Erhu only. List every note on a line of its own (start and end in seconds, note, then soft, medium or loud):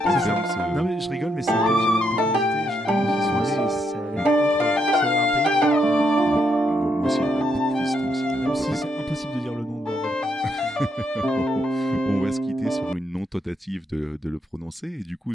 0.00 0.10 A5 loud
0.09 0.78 F5 medium
1.48 1.67 A5 medium
1.66 2.03 D6 loud
2.01 2.20 C6 medium
2.18 2.36 A5 medium
2.34 2.70 G5 medium
2.69 2.87 F5 medium
2.86 3.91 G5 medium
4.17 4.28 F5 medium
4.27 4.62 D5 loud
4.60 4.78 F5 loud
4.76 4.94 G5 loud
4.93 5.46 F5 loud
5.45 5.63 G5 loud
5.61 6.68 D5 medium
7.04 7.24 C5 medium
7.23 7.42 D5 medium
7.41 7.75 A5 medium
7.75 7.95 G5 medium
7.94 8.09 F5 medium
8.09 8.47 F5 medium
8.46 8.63 D5 medium
8.64 8.73 C5 medium
8.74 8.83 F5 medium
8.82 9.51 D5 medium
9.87 10.06 A4 medium
10.04 10.24 C5 medium
10.23 10.60 G5 medium
10.58 10.78 F5 medium
10.76 10.92 D5 medium
10.93 11.30 D5 medium
11.28 11.49 C5 medium
11.47 11.66 A4 medium
11.64 12.34 C5 medium
12.67 12.84 D5 medium
12.85 12.93 D5 medium